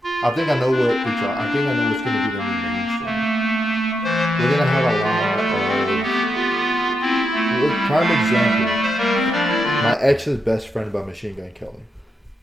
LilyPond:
<<
  \new Staff \with { instrumentName = "Pipe organ" } { \time 6/8 \key f \major \tempo 4. = 60 << { f'8 e'8 d'16 c'16 bes8 d'4 | c'8 bes4 a4. | r2. | r2. |
f''8 e''8 d''16 c''16 bes'8 d''4 | } \\ { r2. | r2. | c''8 b'8 a'16 g'16 f'8 a'4 | g'8 f'4 e'4. |
a4. bes16 c'16 d'16 e'16 f'16 d'16 | } >> }
  \new Staff \with { instrumentName = "Pipe organ" } { \clef bass \time 6/8 \key f \major r2. | r2. | e4. f16 g16 a16 b16 c'16 a16 | b4. c'8 a8 g8 |
f8 g8 a8 g8 f8 d8 | }
>>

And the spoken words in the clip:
I think I know what the jo- I think I know what's going to be the new mainstream. We're gonna have a lot of. Look, prime example. My ex's best friend by Machine Gun Kelly.